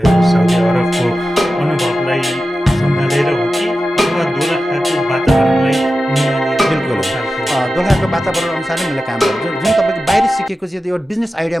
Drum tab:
HH |xxxxxxxxxxxx|xxxxxxxxxxxx|
SD |---r-----r--|---r-----r--|
BD |o-----o-----|o-----o-----|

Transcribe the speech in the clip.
साउदी अरबको अनुभवलाई सङ्घालेर हो कि? अथवा दोलखाको वातावरणलाई निहालेर बिल्कुल। दोलखाको वातावरण अनुसारै मैले काम गरेँ। जुन जुन तपाईँको बाहिर सिकेको चाहिँ एउटा बिजनेस आइडिया